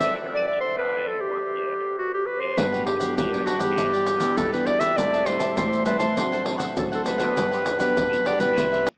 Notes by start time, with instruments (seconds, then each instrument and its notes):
Already playing: nylon-string guitar F#3 C4 E4
0.00 cavaquinho A4 C5 D5, clarinet E5, pandeiro, shaker
0.34 clarinet D5
0.47 clarinet D5
0.60 clarinet C5
0.78 clarinet B4
1.07 clarinet A4
1.21 clarinet G4
1.98 clarinet F#4
2.14 clarinet G4
2.26 clarinet B4
2.40 clarinet C5
2.57 upright bass G1, nylon-string guitar G2 F#3 B3 D4, cavaquinho D4 G4 B4 F#5, clarinet B4, pandeiro, shaker, surdo
2.72 cavaquinho G4 B4 F#5, pandeiro, shaker
2.86 clarinet G4, muted cavaquinho stroke, pandeiro
3.00 nylon-string guitar F#3 B3 D4, cavaquinho G4 B4 F#5, pandeiro, shaker
3.17 upright bass G2, nylon-string guitar D3, cavaquinho D4 G4 B4 F#5, clarinet G4, pandeiro, shaker, surdo
3.34 nylon-string guitar F#3 B3 D4, pandeiro, shaker
3.46 cavaquinho D4 G4 B4 F#5, clarinet F#4, pandeiro, shaker
3.59 upright bass G2, nylon-string guitar E3 B3 D4, clarinet G4, cavaquinho G4 B4 F#5, pandeiro, shaker
3.77 upright bass G1, nylon-string guitar G2, cavaquinho E4 G4 B4 D5, pandeiro, shaker, surdo
3.93 cavaquinho G4 B4 D5, pandeiro, shaker
4.06 muted cavaquinho stroke, pandeiro, shaker
4.19 upright bass B1, nylon-string guitar E3 B3 D4, cavaquinho G4 B4 D5, pandeiro, shaker
4.37 upright bass G1, nylon-string guitar G2, clarinet A4, pandeiro, shaker, surdo
4.52 nylon-string guitar E3 B3 D4, cavaquinho G4 B4 D5, clarinet B4, pandeiro, shaker
4.66 cavaquinho E4 G4 B4 D5, clarinet D5, pandeiro
4.80 cavaquinho G4 B4 D5, clarinet E5, pandeiro, shaker
4.97 upright bass A1, nylon-string guitar A2 G3 C4 E4, cavaquinho G4 C5 E5 A5, clarinet D5, pandeiro, shaker, surdo
5.13 cavaquinho C5 E5 A5, pandeiro, shaker
5.26 nylon-string guitar G3 C4 E4, clarinet C5, muted cavaquinho stroke, pandeiro, shaker
5.39 cavaquinho C5 E5 A5, pandeiro, shaker
5.56 upright bass A2, nylon-string guitar E3, cavaquinho G4 C5 E5 A5, clarinet C5, pandeiro, shaker, surdo
5.73 pandeiro, shaker
5.85 nylon-string guitar G3 C4 E4, cavaquinho G4 C5 E5 A5, clarinet B4, pandeiro, shaker
5.99 upright bass A2, clarinet C5, cavaquinho C5 E5 A5, pandeiro, shaker
6.16 upright bass A1, nylon-string guitar A2 F#3 C4 D4, cavaquinho D4 A4 C5 F#5, pandeiro, shaker, surdo
6.32 cavaquinho A4 C5 F#5, pandeiro, shaker
6.45 muted cavaquinho stroke, pandeiro
6.58 upright bass A1, cavaquinho A4 C5 F#5, pandeiro, shaker
6.76 upright bass D2, nylon-string guitar A2 F#3 C4 D4, clarinet A4, pandeiro, shaker, surdo
6.92 cavaquinho A4 C5 F#5, clarinet A4, pandeiro, shaker
7.04 cavaquinho D4 A4 C5 F#5, clarinet B4, pandeiro, shaker
7.18 nylon-string guitar F#3 B3 D4, cavaquinho A4 C5 F#5, clarinet B4, pandeiro, shaker
7.35 upright bass G1, nylon-string guitar G2, cavaquinho D4 G4 B4 F#5, pandeiro, shaker, surdo
7.51 cavaquinho G4 B4 F#5, pandeiro, shaker
7.65 muted cavaquinho stroke, pandeiro, shaker
7.79 nylon-string guitar F#3 B3 D4, cavaquinho G4 B4 F#5, clarinet B4, pandeiro, shaker
7.96 upright bass G2, nylon-string guitar D3, cavaquinho D4 G4 B4 F#5, pandeiro, shaker, surdo
8.12 nylon-string guitar F#3 B3 D4, pandeiro, shaker
8.25 cavaquinho D4 G4 B4 F#5, clarinet D5, pandeiro
8.39 upright bass B1, nylon-string guitar G3 B3 E4, cavaquinho G4 B4 F#5, clarinet B4, pandeiro, shaker
8.56 upright bass C2, nylon-string guitar C3, cavaquinho E4 B4 C5 E5, pandeiro, shaker, surdo
8.72 cavaquinho B4 C5 E5, pandeiro, shaker
8.85 muted cavaquinho stroke